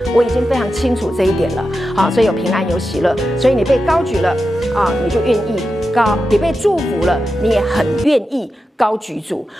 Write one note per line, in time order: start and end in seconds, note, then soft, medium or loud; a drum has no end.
0.00 0.27 G#3 medium
0.00 1.31 F#4 medium
0.04 0.27 D#2 medium
0.04 0.50 B3 medium
0.04 0.50 F#4 medium
0.04 0.50 A#4 medium
0.04 0.55 A#4 loud
0.04 kick medium
0.04 closed hi-hat soft
0.29 0.74 D#2 medium
0.29 1.23 D#3 medium
0.29 kick medium
0.29 closed hi-hat medium
0.53 1.22 B3 medium
0.53 1.22 F#4 medium
0.53 1.05 G#4 loud
0.53 1.22 A#4 medium
0.53 closed hi-hat soft
0.76 1.22 D#2 loud
0.76 cross-stick medium
0.76 closed hi-hat soft
1.01 1.28 F#4 medium
1.01 closed hi-hat soft
1.24 1.93 E1 medium
1.24 1.99 E3 medium
1.24 1.95 B3 medium
1.24 1.95 D4 medium
1.24 1.54 E4 medium
1.24 2.17 G4 medium
1.24 1.95 G4 medium
1.24 kick medium
1.24 closed hi-hat medium
1.49 1.78 G4 medium
1.49 closed hi-hat soft
1.74 2.02 F#4 medium
1.74 cross-stick medium
1.74 closed hi-hat soft
1.96 2.19 B1 medium
1.96 2.43 G3 medium
1.96 2.43 B3 medium
1.96 2.43 C#4 medium
1.96 closed hi-hat soft
2.00 2.47 E4 medium
2.21 2.66 A1 medium
2.21 3.16 A2 medium
2.21 3.20 A4 medium
2.21 kick medium
2.21 closed hi-hat medium
2.46 3.14 G3 medium
2.46 3.14 B3 medium
2.46 3.14 C#4 medium
2.46 cross-stick medium
2.46 closed hi-hat soft
2.68 3.14 E2 medium
2.68 closed hi-hat soft
2.94 3.46 G#4 medium
2.94 kick medium
2.94 closed hi-hat soft
3.17 3.86 B1 medium
3.17 4.12 B2 medium
3.17 3.63 D#3 medium
3.17 3.63 C#4 medium
3.17 5.16 B4 medium
3.17 kick medium
3.17 cross-stick medium
3.17 closed hi-hat medium
3.42 3.67 F#4 medium
3.42 closed hi-hat soft
3.65 4.10 D#3 medium
3.65 4.11 C#4 medium
3.65 4.12 F#4 medium
3.65 cross-stick medium
3.65 closed hi-hat soft
3.89 4.12 F#2 medium
3.89 kick soft
3.89 closed hi-hat soft
4.13 5.08 F#2 medium
4.13 4.58 F#2 medium
4.13 4.82 D#3 medium
4.13 4.83 C#4 medium
4.13 4.64 A#4 loud
4.13 kick medium
4.13 closed hi-hat medium
4.38 closed hi-hat soft
4.61 5.06 C#2 medium
4.61 5.10 B4 loud
4.61 cross-stick medium
4.61 closed hi-hat soft
4.86 5.55 A3 medium
4.86 5.55 C#4 medium
4.86 5.56 F#4 medium
4.86 closed hi-hat soft
5.09 5.78 D#2 medium
5.09 6.04 D#3 medium
5.09 5.55 A4 medium
5.09 6.09 C#5 medium
5.09 kick medium
5.09 closed hi-hat medium
5.34 closed hi-hat soft
5.58 5.90 A3 medium
5.58 5.90 C#4 medium
5.58 5.90 F#4 medium
5.58 6.51 A4 medium
5.58 cross-stick medium
5.58 closed hi-hat soft
5.82 6.04 A2 medium
5.82 closed hi-hat soft
6.05 6.51 G#1 medium
6.05 7.00 G#2 medium
6.05 6.54 F#3 medium
6.05 6.54 A3 medium
6.05 6.54 C4 medium
6.05 6.74 C5 medium
6.05 kick medium
6.05 closed hi-hat medium
6.30 cross-stick medium
6.30 closed hi-hat soft
6.53 6.98 D#2 medium
6.53 closed hi-hat soft
6.78 7.46 E3 medium
6.78 7.47 B3 medium
6.78 7.47 D#4 medium
6.78 kick medium
6.78 closed hi-hat soft
6.82 7.25 G#4 medium
7.01 7.70 C#2 medium
7.01 7.96 C#3 medium
7.01 8.04 B4 medium
7.01 kick medium
7.01 cross-stick medium
7.01 closed hi-hat medium
7.26 closed hi-hat soft
7.30 7.80 B4 medium
7.51 cross-stick medium
7.51 closed hi-hat soft
7.74 7.97 G#1 medium
7.74 8.04 E3 medium
7.74 8.04 B3 medium
7.74 8.04 D#4 medium
7.74 kick medium
7.74 closed hi-hat soft
7.79 8.04 A#4 loud
7.97 8.04 G#1 medium
7.97 8.04 G#2 medium
7.97 kick medium
7.97 closed hi-hat medium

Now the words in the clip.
我已经非常清楚这一点了。好，所以有平安，有喜乐，所以你被高举了啊，你就愿意高；你被祝福了，你也很愿意高举主。